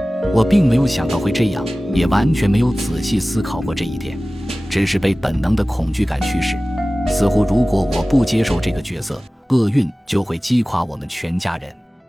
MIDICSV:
0, 0, Header, 1, 4, 480
1, 0, Start_track
1, 0, Tempo, 851064
1, 1088, Time_signature, 4, 2, 24, 8
1, 5232, End_track
2, 0, Start_track
2, 0, Title_t, "Tine electric piano"
2, 0, Program_c, 0, 4
2, 0, Control_c, 0, 64, 127
2, 0, Note_on_c, 0, 54, 51
2, 0, Note_on_c, 0, 58, 43
2, 0, Note_on_c, 0, 61, 43
2, 0, Note_on_c, 0, 73, 77
2, 0, Note_on_c, 0, 75, 86
2, 0, Note_on_c, 0, 77, 56
2, 125, Note_off_c, 0, 73, 0
2, 128, Note_on_c, 0, 70, 69
2, 146, Note_off_c, 0, 61, 0
2, 153, Note_on_c, 0, 61, 53
2, 153, Note_on_c, 0, 66, 52
2, 451, Note_off_c, 0, 58, 0
2, 458, Note_on_c, 0, 58, 38
2, 475, Note_on_c, 0, 63, 37
2, 615, Note_on_c, 0, 68, 62
2, 624, Note_off_c, 0, 70, 0
2, 637, Note_off_c, 0, 61, 0
2, 642, Note_on_c, 0, 65, 49
2, 644, Note_on_c, 0, 61, 46
2, 1064, Note_on_c, 0, 55, 46
2, 1067, Note_off_c, 0, 68, 0
2, 1074, Note_off_c, 0, 66, 0
2, 1080, Note_off_c, 0, 65, 0
2, 1081, Note_off_c, 0, 61, 0
2, 1084, Note_on_c, 0, 59, 43
2, 1085, Note_off_c, 0, 58, 0
2, 1086, Note_off_c, 0, 54, 0
2, 1091, Note_off_c, 0, 77, 0
2, 1093, Note_off_c, 0, 63, 0
2, 1093, Note_on_c, 0, 67, 52
2, 1095, Note_off_c, 0, 75, 0
2, 1095, Control_c, 0, 64, 0
2, 1103, Note_on_c, 0, 61, 43
2, 1110, Note_off_c, 0, 59, 0
2, 1117, Note_on_c, 0, 59, 39
2, 1127, Note_on_c, 0, 64, 53
2, 1189, Control_c, 0, 64, 127
2, 1874, Note_off_c, 0, 67, 0
2, 1881, Note_off_c, 0, 61, 0
2, 1888, Note_on_c, 0, 61, 33
2, 1906, Note_on_c, 0, 63, 38
2, 2035, Note_off_c, 0, 59, 0
2, 3003, Note_off_c, 0, 55, 0
2, 3011, Note_off_c, 0, 61, 0
2, 3020, Note_off_c, 0, 63, 0
2, 3023, Control_c, 0, 64, 0
2, 3034, Note_off_c, 0, 64, 0
2, 3104, Control_c, 0, 64, 127
2, 3488, Note_on_c, 0, 54, 36
2, 3498, Note_on_c, 0, 58, 35
2, 3504, Note_on_c, 0, 78, 80
2, 3511, Note_on_c, 0, 61, 35
2, 3515, Note_on_c, 0, 63, 42
2, 3823, Note_on_c, 0, 77, 71
2, 3826, Note_off_c, 0, 58, 0
2, 3833, Note_on_c, 0, 58, 33
2, 3842, Note_off_c, 0, 61, 0
2, 3845, Note_off_c, 0, 78, 0
2, 3849, Note_on_c, 0, 61, 41
2, 3982, Note_off_c, 0, 77, 0
2, 3986, Note_on_c, 0, 75, 73
2, 4003, Note_on_c, 0, 66, 43
2, 4006, Note_on_c, 0, 70, 46
2, 4440, Note_off_c, 0, 75, 0
2, 4463, Note_on_c, 0, 73, 56
2, 4477, Note_off_c, 0, 66, 0
2, 4477, Note_off_c, 0, 70, 0
2, 4484, Note_on_c, 0, 66, 39
2, 4484, Note_on_c, 0, 70, 35
2, 4917, Note_off_c, 0, 73, 0
2, 4928, Note_off_c, 0, 66, 0
2, 4928, Note_off_c, 0, 70, 0
2, 4933, Note_off_c, 0, 54, 0
2, 4939, Note_off_c, 0, 58, 0
2, 4947, Note_off_c, 0, 61, 0
2, 4947, Note_off_c, 0, 63, 0
2, 4947, Control_c, 0, 64, 0
2, 5039, Control_c, 0, 64, 127
2, 5232, End_track
3, 0, Start_track
3, 0, Title_t, "Upright bass"
3, 0, Program_c, 1, 32
3, 135, Note_on_c, 1, 34, 59
3, 1065, Note_off_c, 1, 34, 0
3, 1089, Note_on_c, 1, 33, 67
3, 2021, Note_off_c, 1, 33, 0
3, 2040, Note_on_c, 1, 28, 66
3, 2990, Note_off_c, 1, 28, 0
3, 3011, Note_on_c, 1, 35, 67
3, 3957, Note_off_c, 1, 35, 0
3, 3978, Note_on_c, 1, 30, 58
3, 4597, Note_off_c, 1, 30, 0
3, 4620, Note_on_c, 1, 34, 44
3, 4769, Note_off_c, 1, 34, 0
3, 4778, Note_on_c, 1, 33, 55
3, 4927, Note_off_c, 1, 33, 0
3, 4940, Note_on_c, 1, 32, 58
3, 5232, Note_off_c, 1, 32, 0
3, 5232, End_track
4, 0, Start_track
4, 0, Title_t, "Drums"
4, 139, Note_on_c, 9, 25, 33
4, 615, Note_on_c, 9, 38, 33
4, 615, Note_on_c, 9, 44, 42
4, 671, Note_off_c, 9, 38, 0
4, 671, Note_off_c, 9, 44, 0
4, 934, Note_on_c, 9, 38, 22
4, 991, Note_off_c, 9, 38, 0
4, 1092, Note_off_c, 9, 25, 0
4, 1092, Note_on_c, 9, 25, 29
4, 1567, Note_on_c, 9, 38, 37
4, 1567, Note_on_c, 9, 44, 42
4, 1623, Note_off_c, 9, 38, 0
4, 1623, Note_off_c, 9, 44, 0
4, 2048, Note_off_c, 9, 25, 0
4, 2048, Note_on_c, 9, 25, 31
4, 2531, Note_on_c, 9, 38, 38
4, 2531, Note_on_c, 9, 44, 43
4, 2587, Note_off_c, 9, 38, 0
4, 2587, Note_off_c, 9, 44, 0
4, 3019, Note_off_c, 9, 25, 0
4, 3019, Note_on_c, 9, 25, 23
4, 3505, Note_on_c, 9, 38, 34
4, 3505, Note_on_c, 9, 44, 44
4, 3561, Note_off_c, 9, 38, 0
4, 3561, Note_off_c, 9, 44, 0
4, 3984, Note_off_c, 9, 25, 0
4, 3984, Note_on_c, 9, 25, 31
4, 3984, Note_on_c, 9, 38, 25
4, 4041, Note_off_c, 9, 38, 0
4, 4465, Note_on_c, 9, 38, 36
4, 4465, Note_on_c, 9, 44, 41
4, 4522, Note_off_c, 9, 38, 0
4, 4522, Note_off_c, 9, 44, 0
4, 4786, Note_on_c, 9, 38, 22
4, 4842, Note_off_c, 9, 38, 0
4, 4945, Note_off_c, 9, 25, 0
4, 4945, Note_on_c, 9, 25, 22
4, 5232, Note_off_c, 9, 25, 0
4, 5232, End_track
0, 0, End_of_file